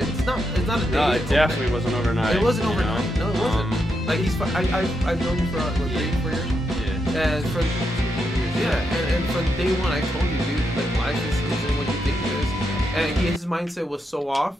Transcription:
0.00 G2 D3 C4 C5, snare
0.19 G1 G2 D3 E4 E5, kick, open hi-hat
0.37 G2 D3 D4 D5, snare
0.55 G1 G2 D3 B3 B4, kick, open hi-hat
0.74 G1 G2 D3, snare
0.84 kick
0.93 D2 G2 D3, kick, open hi-hat
1.11 G1 G2 D3, snare
1.30 G1 G2 D3, kick, snare
1.48 A1 A2 E3 A3 C4 C5, snare
1.67 A1 A2 E3, kick, open hi-hat
1.86 A1 A2 E3, snare
2.04 A1 A2 E3, kick, open hi-hat
2.23 A1 A2 E3 E4 E5, snare
2.33 kick
2.41 A1 A2 E3 A4 A5, kick, open hi-hat
2.60 E1 A2 E3 F4 F5, snare
2.78 G1 A2 E3 E4, kick, open hi-hat
2.82 E5
2.97 A2 E3 E4 E5, snare
3.15 A1 A2 E3, kick, open hi-hat
3.34 A2 E3, snare
3.52 A1 A2 E3, kick, open hi-hat
3.71 A1 A2 E3 A4 A5, snare
3.81 kick
3.89 E2 A2 E3 C5 C6, kick, open hi-hat
4.08 A1 A2 E3 A4 A5, snare
4.26 E1 A2 E3 G4 G5, kick, open hi-hat
4.45 A2 E3 C4 C5, snare
4.64 F1 F2 C3 F3, kick, open hi-hat
4.82 F1 F2 C3, snare
5.01 F1 F2 C3, kick, open hi-hat
5.20 F1 F2 C3 E4 E5, snare
5.29 kick
5.38 F1 F2 C3, kick, open hi-hat
5.57 C2 F2 C3 F4 F5, snare
5.75 D2 F2 C3, kick, open hi-hat
5.94 F2 C3 C4 C5, snare
6.12 F1 F2 C3, kick, open hi-hat
6.31 F2 C3, snare
6.50 F1 F2 C3, kick, open hi-hat
6.68 F1 F2 C3, snare
6.78 kick
6.87 C2 F2 C3, kick, open hi-hat
7.05 F1 F2 C3, snare
7.24 A1 F2 C3, kick, snare
7.43 F2 C3, snare
7.61 A#1 A#2 F3 A#3, kick, crash
7.80 A#1 A#2 F3 A#3, snare
7.98 A#1 A#2 F3 A#3 G4 G5, kick, open hi-hat
8.16 A1 F2 C3 F3 A4 A5, snare
8.35 A1 F2 C3 F3 F4 F5, kick, open hi-hat
8.54 F2 C3 F3, snare
8.72 D2 F2 C3 F3, kick, open hi-hat
8.90 C2 C3 G3 C4 E4 E5, snare
9.09 C2 C3 G3 C4, kick, open hi-hat
9.28 C2 C3 G3 C4, snare
9.46 C2 C3 G3 C4, kick, open hi-hat
9.64 C2 C3 G3 C4, snare
9.83 C2 C3 G3 C4, kick, open hi-hat
10.01 C3 G3 C4, snare
10.20 C2 C3 G3 C4, kick, open hi-hat
10.38 A1 C3 G3 C4, snare
10.57 A#1 A#2 F3 A#3, kick, open hi-hat
10.75 A#1 A#2 F3 A#3, snare
10.93 A#1 A#2 F3 A#3 G4 G5, kick, open hi-hat
11.12 A1 F2 C3 F3 A4 A5, snare
11.30 A1 F2 C3 F3, kick, open hi-hat
11.49 F2 C3 F3 C5 C6, snare
11.68 A1 F2 C3 F3, kick, open hi-hat
11.86 G1 G2 D3 G3 B4 B5, snare
12.04 G1 G2 D3 G3, kick, open hi-hat
12.23 G1 G2 D3 G3, snare
12.41 G1 G2 D3 G3, kick, open hi-hat
12.59 G1 G2 D3 G3, snare
12.78 G1 G2 D3 G3, kick, snare
12.97 G2 D3 G3 D4 D5, snare
13.15 G1 G2 D3 G3 D4 D5, kick, snare

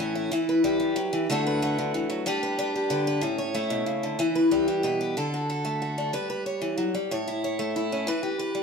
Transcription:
Already playing: A2 A3 C#4 E4
0.00 E3 C#5
0.15 E4
0.32 E3 E4
0.49 B4
0.64 G3 G4
0.80 G3
0.96 F#3
1.13 E3
1.30 D3 A3 D4 F#4 A4
1.47 B4
1.62 A3 F#4
1.78 D3
1.94 E3
2.10 F#3
2.26 G3 D4 G4 B4
2.43 B4
2.59 D4 B4
2.76 G4
2.90 D3 B4
3.07 B4
3.21 A2 C#4
3.38 C#5
3.54 A3 E4
3.70 B2
3.86 C#3
4.03 D3
4.19 E3 E4
4.35 B4
4.51 G3 G4
4.68 E4
4.83 B2 B4
5.01 G4
5.17 D3 A4
5.34 F#4
5.50 A4
5.65 A3
5.82 F#4
5.98 D4
6.13 G3 B4
6.30 B4
6.46 C#5
6.62 E3
6.78 F#3
6.95 G3
7.11 A2 C#5
7.28 E4
7.44 C#5
7.59 A3
7.76 E4
7.92 C#4
8.07 E3 B4
8.23 G4
8.39 B4
8.55 G3

